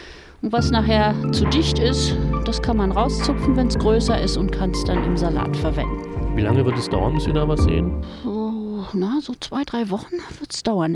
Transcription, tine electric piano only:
0.57 1.07 D3 loud
0.57 1.07 A3 loud
0.57 1.07 C4 medium
0.57 1.07 F4 medium
0.57 1.07 A4 loud
1.24 1.56 D3 medium
1.24 1.57 A3 medium
1.24 1.57 C4 medium
1.24 1.57 F4 medium
1.24 1.57 A4 medium
1.66 2.32 D3 medium
1.66 2.32 A3 medium
1.66 2.33 C4 medium
1.66 2.33 F4 medium
1.66 2.33 C5 medium
2.98 3.31 E3 medium
2.98 3.32 A3 medium
2.98 3.32 C4 medium
2.98 3.32 G4 medium
2.98 3.32 A4 medium
3.43 3.75 E3 medium
3.43 3.76 A3 medium
3.43 3.76 C4 medium
3.43 3.76 G4 medium
3.43 3.76 C5 medium
3.86 4.03 E3 medium
3.86 4.03 A3 medium
3.86 4.03 C4 medium
3.86 4.03 G4 medium
3.86 4.03 A4 medium
4.08 4.57 F3 loud
4.08 4.57 A#3 medium
4.08 4.58 D4 loud
4.08 4.58 G4 medium
4.08 4.58 A#4 loud
4.73 5.06 F3 medium
4.73 5.06 A#3 medium
4.73 5.07 D4 medium
4.73 5.07 G4 medium
4.73 5.07 A#4 medium
5.17 5.83 F3 medium
5.17 5.83 A#3 medium
5.17 5.83 D4 medium
5.17 5.84 G4 medium
5.17 5.84 A#4 medium
6.49 6.82 F3 medium
6.49 6.82 A#3 medium
6.49 6.82 D4 medium
6.49 6.82 G4 medium
6.49 6.82 A#4 medium
6.92 7.26 F3 medium
6.92 7.26 A#3 medium
6.92 7.26 D4 medium
6.92 7.26 G4 medium
6.92 7.26 A#4 medium
7.36 7.53 F3 medium
7.36 7.53 A#3 medium
7.36 7.53 D4 medium
7.36 7.53 G4 medium
7.36 7.53 A#4 medium
7.59 7.79 F3 medium
7.59 7.79 C4 medium
7.59 7.79 D4 medium
7.59 7.79 A4 medium

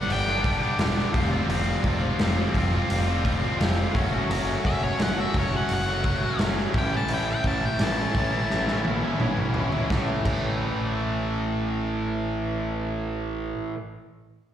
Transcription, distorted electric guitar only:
0.00 0.27 G3 medium
0.00 0.27 B3 medium
0.00 0.25 D4 medium
0.00 0.24 G4 medium
0.25 0.42 G3 medium
0.25 0.44 B3 medium
0.25 0.45 D4 medium
0.25 0.46 G4 medium
0.43 0.62 G3 medium
0.43 0.61 B3 medium
0.43 0.60 D4 medium
0.43 0.59 G4 medium
0.60 0.79 G3 medium
0.60 0.80 B3 medium
0.60 0.80 D4 medium
0.60 0.81 G4 medium
0.79 1.12 G2 medium
0.79 1.12 D3 medium
0.79 1.13 G3 medium
0.79 1.13 B3 medium
0.79 1.13 D4 medium
0.79 1.14 G4 medium
1.14 1.47 F3 medium
1.14 1.33 G3 medium
1.14 1.32 C4 medium
1.14 1.30 F4 medium
1.32 1.48 G3 medium
1.32 1.49 C4 medium
1.32 1.50 F4 medium
1.48 1.84 F3 medium
1.48 1.84 G3 medium
1.48 1.85 C4 medium
1.48 1.87 F4 medium
1.85 2.18 F3 medium
1.85 2.20 G3 medium
1.85 2.20 C4 medium
1.85 2.22 F4 medium
2.19 2.53 F3 medium
2.19 2.39 G3 medium
2.19 2.38 C4 medium
2.19 2.36 F4 medium
2.37 2.55 G3 medium
2.37 2.55 C4 medium
2.37 2.57 F4 medium
2.54 3.07 F3 medium
2.54 2.75 G3 medium
2.54 2.73 C4 medium
2.54 2.71 F4 medium
2.72 3.09 G3 medium
2.72 3.07 C4 medium
2.72 3.05 F4 medium
3.06 3.23 G3 medium
3.06 3.24 C4 medium
3.06 3.25 F4 medium
3.23 3.56 F3 medium
3.23 3.42 G3 medium
3.23 3.41 C4 medium
3.23 3.39 F4 medium
3.41 3.58 G3 medium
3.41 3.58 C4 medium
3.41 3.59 F4 medium
3.57 3.91 F3 medium
3.57 3.92 G3 medium
3.57 3.92 C4 medium
3.57 3.92 F4 medium
3.93 4.28 F#3 medium
3.93 4.14 A3 medium
3.93 4.13 C#4 medium
3.93 4.10 F#4 loud
4.11 4.30 A3 medium
4.11 4.31 C#4 medium
4.11 4.31 F#4 medium
4.29 4.63 F#3 medium
4.29 4.65 A3 medium
4.29 4.66 C#4 medium
4.29 4.66 F#4 medium
4.64 4.97 F#3 medium
4.64 5.00 A3 medium
4.64 5.01 C#4 medium
4.64 5.01 F#4 medium
4.98 5.33 F#3 medium
4.98 5.19 A3 medium
4.98 5.18 C#4 loud
4.98 5.15 F#4 medium
5.17 5.36 A3 medium
5.17 5.36 C#4 medium
5.17 5.37 F#4 medium
5.35 5.87 F#3 medium
5.35 5.55 A3 medium
5.35 5.54 C#4 medium
5.35 5.51 F#4 medium
5.52 5.90 A3 medium
5.52 5.88 C#4 medium
5.52 5.86 F#4 medium
5.87 6.05 A3 soft
5.87 6.06 C#4 medium
5.87 6.06 F#4 medium
6.04 6.39 F#3 medium
6.04 6.26 A3 medium
6.04 6.24 C#4 medium
6.04 6.22 F#4 medium
6.23 6.41 A3 soft
6.23 6.42 C#4 medium
6.23 6.42 F#4 medium
6.40 6.73 F#3 medium
6.40 6.76 A3 medium
6.40 6.76 C#4 medium
6.40 6.74 F#4 medium
6.75 7.08 A2 medium
6.75 7.09 E3 medium
6.75 6.93 A3 medium
6.75 6.92 C#4 medium
6.75 6.90 E4 medium
6.91 7.09 A3 medium
6.91 7.11 C#4 medium
6.91 7.11 E4 medium
7.09 7.77 A2 medium
7.09 7.44 E3 medium
7.09 7.45 A3 medium
7.09 7.46 C#4 medium
7.09 7.47 E4 medium
7.45 7.78 E3 medium
7.45 7.79 A3 medium
7.45 7.80 C#4 medium
7.45 7.81 E4 medium
7.79 8.32 A2 medium
7.79 8.12 E3 medium
7.79 7.99 A3 medium
7.79 7.97 C#4 medium
7.79 7.95 E4 medium
7.96 8.13 A3 medium
7.96 8.15 C#4 medium
7.96 8.16 E4 medium
8.13 8.67 E3 medium
8.13 8.33 A3 medium
8.13 8.32 C#4 medium
8.13 8.30 E4 medium
8.31 8.68 A3 medium
8.31 8.67 C#4 medium
8.31 8.65 E4 medium
8.66 8.84 A3 soft
8.66 8.85 C#4 medium
8.66 8.86 E4 medium
8.84 9.19 E3 medium
8.84 9.03 A3 medium
8.84 9.02 C#4 medium
8.84 9.00 E4 medium
9.01 9.20 A3 soft
9.01 9.21 C#4 soft
9.01 9.22 E4 medium
9.20 9.88 A2 medium
9.20 9.54 E3 medium
9.20 9.55 A3 medium
9.20 9.56 C#4 medium
9.20 9.57 E4 medium
9.55 9.88 E3 medium
9.55 9.75 A3 medium
9.55 9.73 C#4 medium
9.55 9.72 E4 medium
9.73 9.90 A3 soft
9.73 9.89 C#4 medium
9.73 9.88 E4 medium
9.90 10.24 A2 medium
9.90 10.27 E3 medium
9.94 10.28 A3 medium
10.25 13.75 A2 medium
10.25 13.77 E3 medium
10.25 13.78 A3 medium

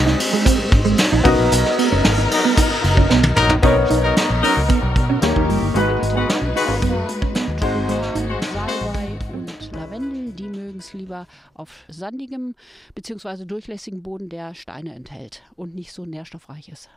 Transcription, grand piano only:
0.00 1.21 C4 medium
0.00 1.21 D#4 medium
0.00 1.21 F#4 medium
0.00 1.22 G#4 medium
0.00 1.22 D#5 medium
0.00 1.27 G#5 medium
1.24 3.32 B3 medium
1.24 3.33 D#4 medium
1.24 3.33 F#4 medium
1.24 3.33 A#4 medium
1.24 3.34 D#5 medium
3.62 5.19 B3 medium
3.62 5.19 D#4 medium
3.62 5.20 A#4 medium
3.62 5.20 C#5 medium
5.22 5.75 A#3 medium
5.22 5.74 D#4 medium
5.22 5.76 G4 medium
5.22 5.76 C#5 medium
5.74 7.57 G#3 medium
5.74 7.57 D#4 medium
5.74 7.58 F#4 medium
5.74 7.58 B4 medium
7.61 9.69 G#3 medium
7.61 9.70 D#4 medium
7.61 9.70 F#4 medium
7.61 9.71 C5 medium
9.73 11.81 G#3 medium
9.73 11.82 C#4 medium
9.73 11.82 E4 medium
9.73 11.82 B4 medium

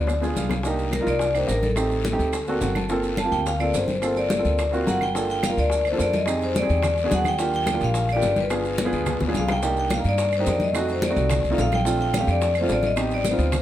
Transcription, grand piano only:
0.00 0.12 B3 medium
0.00 0.12 D4 medium
0.00 0.12 F4 medium
0.00 0.13 B4 medium
0.21 0.51 B3 medium
0.21 0.52 D4 medium
0.21 0.52 F4 medium
0.21 0.52 G#4 medium
0.21 0.36 G#5 medium
0.38 0.63 F5 medium
0.65 0.89 A#3 medium
0.65 0.90 D4 medium
0.65 0.90 D#4 medium
0.65 0.90 G4 medium
1.00 1.24 A#3 medium
1.00 1.25 D4 medium
1.00 1.25 D#4 medium
1.00 1.26 F4 medium
1.34 1.64 A#3 medium
1.34 1.64 D4 medium
1.34 1.65 D#4 medium
1.34 1.65 G4 medium
1.75 2.01 A3 medium
1.75 2.02 C4 medium
1.75 2.02 D#4 medium
1.75 2.02 G4 medium
2.12 2.33 A3 medium
2.12 2.33 C4 medium
2.12 2.34 D#4 medium
2.12 2.34 G4 medium
2.47 2.77 A#3 medium
2.47 2.78 C4 medium
2.47 2.78 F#4 medium
2.47 2.78 A4 medium
2.47 2.61 D5 medium
2.63 2.76 F#5 medium
2.76 2.89 A5 medium
2.89 3.14 A#3 medium
2.89 3.15 C4 medium
2.89 3.15 F4 medium
2.89 3.15 A4 medium
3.24 3.49 A#3 medium
3.24 3.50 C4 medium
3.24 3.50 F4 medium
3.24 3.50 G4 medium
3.60 3.90 A#3 medium
3.60 3.90 C4 medium
3.60 3.90 F4 medium
3.60 3.91 A4 medium
4.01 4.27 A#3 medium
4.01 4.27 C4 medium
4.01 4.28 F4 medium
4.01 4.28 A4 medium
4.37 4.59 A#3 medium
4.37 4.59 C4 medium
4.37 4.60 F4 medium
4.37 4.60 A4 medium
4.71 5.02 A#3 medium
4.71 5.02 C4 medium
4.71 5.03 F4 medium
4.71 5.03 F#4 medium
4.87 5.13 A#5 medium
5.14 5.39 A#3 medium
5.14 5.40 D4 medium
5.14 5.40 F4 medium
5.14 5.40 A4 medium
5.49 5.79 A#3 medium
5.49 5.79 D4 medium
5.49 5.80 F4 medium
5.49 5.80 A#4 medium
5.91 6.16 A#3 medium
5.91 6.17 D4 medium
5.91 6.17 F4 medium
5.91 6.18 A4 medium
6.27 6.52 C4 medium
6.27 6.52 D#4 medium
6.27 6.52 G4 medium
6.27 6.53 G#4 medium
6.62 6.83 C4 medium
6.62 6.84 D#4 medium
6.62 6.84 G4 medium
6.62 6.84 G#4 medium
7.04 7.29 B3 medium
7.04 7.29 D4 medium
7.04 7.30 F#4 medium
7.04 7.30 G#4 medium
7.39 7.64 A#3 medium
7.39 7.64 D4 medium
7.39 7.64 F4 medium
7.39 7.64 G4 medium
7.73 8.03 A#3 medium
7.73 8.03 D4 medium
7.73 8.04 F4 medium
7.73 8.04 G4 medium
8.15 8.40 A#3 medium
8.15 8.40 D4 medium
8.15 8.41 F4 medium
8.15 8.41 G4 medium
8.50 8.75 B3 medium
8.50 8.75 D4 medium
8.50 8.76 F4 medium
8.50 8.76 G#4 medium
8.85 9.15 B3 medium
8.85 9.15 D4 medium
8.85 9.15 F4 medium
8.85 9.16 G#4 medium
9.27 9.52 B3 medium
9.27 9.52 D4 medium
9.27 9.52 F4 medium
9.27 9.53 G#4 medium
9.62 9.87 A#3 medium
9.62 9.87 D4 medium
9.62 9.88 D#4 medium
9.62 9.88 G4 medium
9.97 10.27 A#3 medium
9.97 10.27 D4 medium
9.97 10.27 D#4 medium
9.97 10.28 A#4 medium
10.38 10.63 A#3 medium
10.38 10.64 D4 medium
10.38 10.64 D#4 medium
10.38 10.64 G4 medium
10.73 10.98 A3 medium
10.73 10.98 C4 medium
10.73 10.99 D#4 medium
10.73 10.99 F#4 medium
11.10 11.39 A3 medium
11.10 11.39 C4 medium
11.10 11.39 D#4 medium
11.10 11.39 F#4 medium
11.50 11.75 A3 medium
11.50 11.75 C4 medium
11.50 11.75 D#4 medium
11.50 11.76 F4 medium
11.84 12.09 A3 medium
11.84 12.10 C4 medium
11.84 12.10 D4 medium
11.84 12.10 F4 medium
12.19 12.49 A3 medium
12.19 12.49 C4 medium
12.19 12.49 D4 medium
12.19 12.50 G4 medium
12.61 12.86 A3 medium
12.61 12.86 C4 medium
12.61 12.86 D4 medium
12.61 12.87 F4 medium
12.96 13.21 B3 medium
12.96 13.21 C4 medium
12.96 13.21 D#4 medium
12.96 13.21 G4 medium
13.31 13.52 B3 medium
13.31 13.52 C4 medium
13.31 13.53 D#4 medium
13.31 13.53 F4 medium

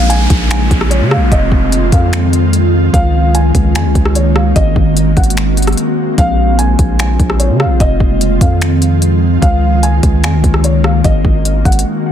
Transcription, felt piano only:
0.10 0.48 G#5 medium
0.51 0.89 G#5 medium
0.90 1.10 C#5 medium
1.11 1.31 F5 medium
1.32 1.89 D#5 loud
1.92 2.11 F5 medium
2.93 3.32 F5 loud
3.35 3.73 G#5 medium
3.75 4.13 G#5 medium
4.16 4.35 C#5 medium
4.36 4.55 F5 medium
4.56 5.13 D#5 loud
5.17 5.36 F#5 medium
6.18 6.56 F5 loud
6.59 6.97 G#5 medium
7.00 7.38 G#5 medium
7.39 7.59 C#5 medium
7.60 7.79 F5 medium
7.81 8.38 D#5 loud
8.41 8.60 F5 medium
9.42 9.80 F5 loud
9.83 10.21 G#5 medium
10.24 10.62 G#5 medium
10.64 10.83 C#5 medium
10.84 11.04 F5 medium
11.04 11.62 D#5 loud
11.65 11.85 F#5 medium

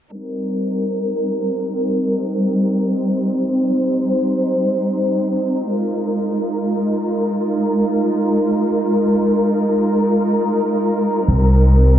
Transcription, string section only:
0.12 5.67 G3 medium
0.12 5.67 C4 medium
0.12 11.98 D#4 medium
0.12 2.89 A#4 medium
2.92 5.68 C5 medium
5.70 11.25 G#3 medium
5.70 11.25 F4 medium
5.70 11.98 A#4 medium
11.28 11.98 G3 medium
11.28 11.98 C4 medium

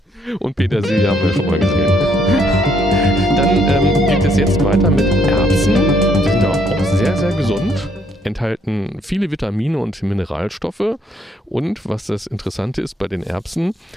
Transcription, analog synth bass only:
0.58 0.67 G2 medium
0.71 0.75 D3 medium
0.84 0.90 G3 medium
0.97 1.03 G2 medium
1.10 1.16 G2 medium
1.23 1.32 G2 loud
1.36 1.39 D3 medium
1.49 1.55 G3 medium
1.62 1.68 G2 loud
1.75 1.81 G2 medium
1.87 1.96 G2 loud
2.00 2.04 D3 loud
2.13 2.19 G3 medium
2.27 2.32 G2 loud
2.40 2.46 G2 medium
2.53 2.61 G2 medium
2.66 2.69 D3 loud
2.79 2.84 G3 medium
2.91 2.97 G2 medium
3.04 3.10 G2 medium
3.17 3.26 G2 medium
3.30 3.34 D3 loud
3.43 3.49 G3 medium
3.56 3.62 G2 medium
3.69 3.75 G2 medium
3.82 3.91 G2 loud
3.95 3.98 D3 loud
4.08 4.14 G3 medium
4.21 4.27 G2 medium
4.34 4.40 G2 medium
4.47 4.55 G2 medium
4.59 4.63 D3 loud
4.72 4.78 G3 medium
4.85 4.91 G2 medium
4.98 5.04 G2 medium
5.11 5.20 G2 loud
5.24 5.27 D3 medium
5.37 5.43 G3 medium
5.50 5.56 G2 medium
5.62 5.68 G2 medium
5.75 5.84 G2 medium
5.88 5.92 D3 loud
6.01 6.07 G3 medium
6.14 6.20 G2 loud
6.27 6.33 G2 medium
6.40 6.49 G2 loud
6.53 6.57 D3 loud
6.66 6.72 G3 medium
6.79 6.85 G2 loud
6.92 6.98 G2 medium
7.05 7.14 G2 medium
7.18 7.21 D3 loud
7.31 7.37 G3 medium
7.44 7.50 G2 loud
7.56 7.63 G2 medium
7.69 7.78 G2 medium
7.82 7.86 D3 loud
7.95 8.01 G3 medium
8.08 8.14 G2 loud
8.22 8.27 G2 medium
8.34 8.43 G2 loud
8.47 8.51 D3 loud
8.60 8.66 G3 medium
8.73 8.79 G2 loud

